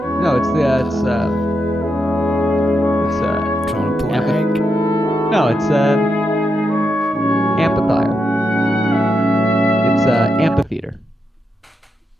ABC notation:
X:1
M:4/4
L:1/8
Q:1/4=69
K:E
V:1 name="Cornet"
c z B2 G2 c2 | B2 A2 G3 c | c z f2 e4 |]
V:2 name="Flugelhorn"
E2 E2 E4 | E4 E2 D z | C2 C6 |]
V:3 name="Trombone section"
C B, G,2 C4 | B, D E F E2 D2 | C E F D C2 B, C |]
V:4 name="Euphonium" clef=bass
G,2 G,2 G,4 | G,4 G,3 z | F,2 F,6 |]
V:5 name="Tuba" clef=bass
E,,8 | G,,,6- G,,, z | A,,,8 |]